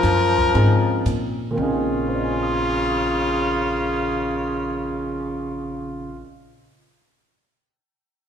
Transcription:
Already playing: baritone saxophone F3, trumpet A#4
0.03 upright bass F#2, kick, snare, hi-hat pedal, ride
0.39 kick
0.54 upright bass G#2, upright piano C4 C#4 D#4 G#4, kick, ride
1.06 upright bass A#2, kick, hi-hat pedal, ride
1.51 upright piano A#2 A#3
1.56 upright bass A#1, baritone saxophone C#3, upright piano C4 C#4, trumpet F4
1.60 upright piano D#4 G#4
2.08 upright piano C5
2.16 upright piano D#5
2.24 upright piano G#5
2.33 upright piano C6
2.43 upright piano D#6
2.53 upright piano G#6
2.65 upright piano C7

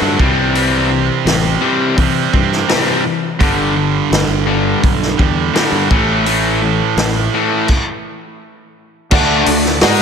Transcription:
Already playing: overdriven electric guitar D3 F#3 A3, distorted electric guitar D4
0.01 fingered electric bass G2
0.19 fingered electric bass C2, overdriven electric guitar C3 E3 G3, distorted electric guitar C4, kick
0.54 overdriven electric guitar C3 E3 G3, open hi-hat
0.90 overdriven electric guitar C3 E3
1.25 fingered electric bass A1, overdriven electric guitar C3 E3, snare, open hi-hat
1.61 overdriven electric guitar C3 E3 G3
1.97 overdriven electric guitar C3 E3, fingered electric bass C3, distorted electric guitar G3, kick, open hi-hat
2.01 distorted electric guitar C4
2.33 fingered electric bass G2, overdriven electric guitar C3 E3, distorted electric guitar G3 C4, kick
2.52 snare
2.68 overdriven electric guitar C3 E3 G3, snare, open hi-hat
3.03 overdriven electric guitar C3 E3
3.40 fingered electric bass G1, overdriven electric guitar G2 D3 G3, kick, open hi-hat
3.76 overdriven electric guitar G2 D3
4.10 fingered electric bass G1, overdriven electric guitar G2 D3, snare, open hi-hat
4.28 fingered electric bass G1
4.46 overdriven electric guitar G2 D3 G3
4.81 fingered electric bass B1, overdriven electric guitar G2 D3, kick, open hi-hat
5.03 snare
5.17 fingered electric bass E2, overdriven electric guitar G2 D3, distorted electric guitar G3, kick
5.53 overdriven electric guitar G2 D3 G3, snare, open hi-hat
5.72 fingered electric bass G2
5.90 fingered electric bass A1, overdriven electric guitar A2 E3 A3, kick
6.26 overdriven electric guitar A2 E3 A3, open hi-hat
6.62 overdriven electric guitar A2 E3
6.96 fingered electric bass A1, overdriven electric guitar A2 E3, snare, open hi-hat
7.34 overdriven electric guitar A2 E3 A3
7.68 kick, crash
9.11 fingered electric bass D2, overdriven electric guitar D3 A3 D4, upright piano F#4 A4 D5 F#5, tonewheel organ F#4 D5, kick, crash
9.46 fingered electric bass D2, overdriven electric guitar D3 A3, open hi-hat
9.65 snare
9.81 fingered electric bass G#2, overdriven electric guitar G#3 D#4 G#4, upright piano F#4 D5 F#5, snare, open hi-hat

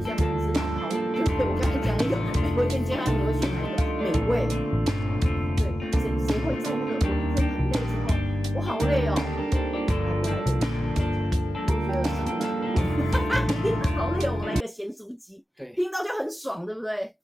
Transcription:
Already playing: reed electric piano G3 A#3 F4 A4
0.05 clean electric guitar F3 A#3 D4 A4
0.18 picked electric bass D2, clean electric guitar F3 A#3, reed electric piano G3 A#3 F4 A4, kick, closed hi-hat
0.22 clean electric guitar D4 A4
0.55 clean electric guitar G2 D3 F3 A#3 D4 A4, snare, closed hi-hat
0.78 clean electric guitar F3 A#3 D4 A4
0.90 clean electric guitar F3 A#3, reed electric piano G3 A#3 F4 A4, closed hi-hat
0.95 clean electric guitar D4 A4
1.14 clean electric guitar F3 A#3 D4 A4
1.26 picked electric bass F1, clean electric guitar F2 C3 D#3 A3 D4 F4, reed electric piano G3 D4 D#4 A4, kick, closed hi-hat
1.63 clean electric guitar D#3 A3 D4 F4, kick, closed hi-hat
1.84 picked electric bass A#1
1.99 picked electric bass A1, clean electric guitar F2 C3 D#3 A3 D4 F4, snare, closed hi-hat
2.34 picked electric bass F1, clean electric guitar D#3 A3 D4 F4, kick, closed hi-hat
2.70 closed hi-hat
2.91 clean electric guitar D#3 A3 D4 F4
3.05 picked electric bass C2, clean electric guitar D#3 A3 D4 F4, reed electric piano G3 D4 D#4 A4, closed hi-hat
3.42 clean electric guitar F2 C3 D#3 A3 D4 F4, snare, closed hi-hat
3.63 clean electric guitar D#3 A3 D4 F4, reed electric piano G4 D#5
3.78 clean electric guitar D#3 A3 D4 F4, reed electric piano A4 F5, kick, closed hi-hat
3.99 clean electric guitar D#3 A3 D4 F4, reed electric piano F4 D5
4.14 picked electric bass A#1, clean electric guitar A#2 D3 A3 C4 F4, reed electric piano A#3 C4 D4 A4, kick, closed hi-hat
4.50 clean electric guitar D3 A3 C4 F4, closed hi-hat
4.72 picked electric bass A1
4.86 picked electric bass G1, clean electric guitar A#2 D3 A3 C4 F4, snare, closed hi-hat
5.22 picked electric bass F1, clean electric guitar D3 A3 C4 F4, kick, closed hi-hat
5.58 kick, closed hi-hat
5.80 clean electric guitar A3 C4 F4
5.93 picked electric bass C2, clean electric guitar D3 A3 C4, reed electric piano A#3 C4 D4 A4, kick, closed hi-hat
5.97 clean electric guitar F4
6.28 clean electric guitar A#2 D3 A3 C4 F4, snare, closed hi-hat
6.51 clean electric guitar A3 C4 F4
6.64 clean electric guitar D3 A3 C4 F4, reed electric piano A3 C4 D4 A4, closed hi-hat
6.87 clean electric guitar A3 C4 F4
7.01 picked electric bass D#2, clean electric guitar D#3 G3 A#3 D4 G4, reed electric piano F3 D4 D#4 A#4, kick, closed hi-hat
7.07 reed electric piano G3
7.37 clean electric guitar G3 A#3 D4, kick, closed hi-hat
7.41 clean electric guitar G4
7.59 picked electric bass C2
7.74 picked electric bass A#1, clean electric guitar D#3 G3 A#3 D4 G4, snare, closed hi-hat
8.08 picked electric bass G1, clean electric guitar G3 A#3 D4 G4, kick, closed hi-hat
8.44 closed hi-hat
8.66 clean electric guitar A#3 D4 G4
8.79 picked electric bass D2, reed electric piano G3 D4 D#4 A#4, clean electric guitar G3 A#3 D4 G4, closed hi-hat
9.16 clean electric guitar D#3 G3 A#3 D4 G4, reed electric piano C4 A4, snare, closed hi-hat
9.37 clean electric guitar A#3 D4 G4, reed electric piano D4 A#4
9.52 clean electric guitar G3 A#3 D4, reed electric piano D#4 C5, kick, closed hi-hat
9.56 clean electric guitar G4
9.73 clean electric guitar A#3 D4 G4, reed electric piano F4 D5
9.87 picked electric bass G1, clean electric guitar G2 D3 F3 A#3 D4 A4, reed electric piano G3 A#3 F4 A4, kick, closed hi-hat
10.24 clean electric guitar F3 A#3 D4, closed hi-hat
10.29 clean electric guitar A4
10.46 picked electric bass C2, closed hi-hat
10.60 picked electric bass A#1, clean electric guitar G2 D3 F3 A#3 D4 A4, snare, closed hi-hat
10.96 picked electric bass G1, clean electric guitar F3 A#3 D4, kick, closed hi-hat
11.00 clean electric guitar A4
11.32 kick, closed hi-hat
11.55 clean electric guitar F3 A#3 D4 A4
11.68 picked electric bass D2, reed electric piano G3 A#3 F4 A#4 A#5, clean electric guitar A#3 D4 A4, kick, closed hi-hat
11.89 reed electric piano G5
12.04 clean electric guitar G2 D3 F3 A#3 D4 A4, reed electric piano F5, snare, closed hi-hat
12.26 clean electric guitar F3 A#3 D4 A4, closed hi-hat
12.38 clean electric guitar F3 A#3, reed electric piano G3 A#3 F4 A4 F5, snare, closed hi-hat
12.43 clean electric guitar D4 A4
12.62 clean electric guitar F3 A#3 D4 A4
12.74 picked electric bass F1, clean electric guitar F2 C3 D#3, reed electric piano G3 D4 D#4 A4, kick, closed hi-hat
12.78 clean electric guitar A3 D4 F4
13.12 clean electric guitar D#3 A3 D4 F4, kick, closed hi-hat
13.34 picked electric bass A#1
13.47 picked electric bass A1, clean electric guitar F2 C3 D#3 A3 D4 F4, snare, closed hi-hat
13.84 picked electric bass F1, clean electric guitar D#3 A3 D4 F4, kick, closed hi-hat
14.20 closed hi-hat
14.42 clean electric guitar D#3 A3 D4 F4
14.53 picked electric bass C2, clean electric guitar D#3 A3 D4, reed electric piano G3 D4 D#4 F4, closed hi-hat

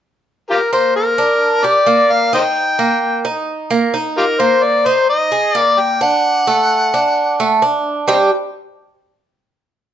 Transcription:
0.50 harmonica F4 G4 A#4
0.73 cuban tres A#3, harmonica C5
0.96 harmonica A#4
1.18 cuban tres D4
1.64 cuban tres G4, harmonica D5
1.87 cuban tres A#3
2.11 harmonica F5
2.33 cuban tres D#4, harmonica C5 D#5 G5
2.79 cuban tres A#3
3.25 cuban tres D#4
3.71 cuban tres A#3
3.94 cuban tres D#4
4.17 harmonica F4 G4 A#4
4.40 cuban tres A#3, harmonica C5
4.63 harmonica D5
4.86 cuban tres D#4, harmonica C5
5.09 harmonica D#5
5.32 cuban tres G#4
5.55 cuban tres A#3, harmonica D5
5.79 harmonica G5
6.01 cuban tres D4, harmonica F#5
6.47 cuban tres A3
6.94 cuban tres D4
7.40 cuban tres A3
7.62 cuban tres D4
8.08 cuban tres G3 D4 G4, harmonica C5 D#5 G5

